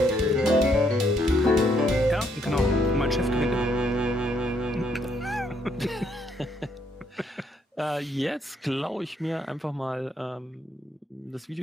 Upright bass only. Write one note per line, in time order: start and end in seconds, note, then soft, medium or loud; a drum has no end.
0.08 muted upright bass stroke soft
0.19 0.58 E2 medium
0.60 0.71 D2 medium
0.72 1.13 G#2 medium
1.15 muted upright bass stroke soft
1.27 1.55 D2 medium
1.57 1.86 A2 medium
1.88 2.19 A1 medium
2.21 2.54 D2 medium
2.57 7.00 G1 medium